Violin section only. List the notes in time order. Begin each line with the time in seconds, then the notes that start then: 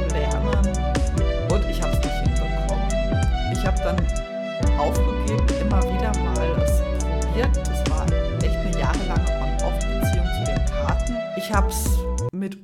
0.10 A4
0.43 B4
0.64 C#5
0.75 D5
0.96 C#5
1.18 D5
1.50 E5
1.82 E5
2.04 F#5
2.26 E5
2.69 D5
2.90 E5
3.12 G5
3.34 F#5
3.56 E5
3.77 D5
3.98 E5
4.41 E5
4.63 A4
4.95 B4
5.28 B4
5.49 C#5
5.71 B4
6.14 A4
6.36 B4
6.58 D5
6.79 C#5
7.00 A4
7.34 B4
7.55 C#5
7.66 D5
7.87 C#5
8.08 D5
8.41 E5
8.73 E5
8.94 F#5
9.17 E5
9.59 D5
9.81 E5
10.03 G5
10.24 F#5
10.46 E5
10.67 D5
10.89 E5
11.32 E5
11.54 A4
11.86 B4
12.18 B4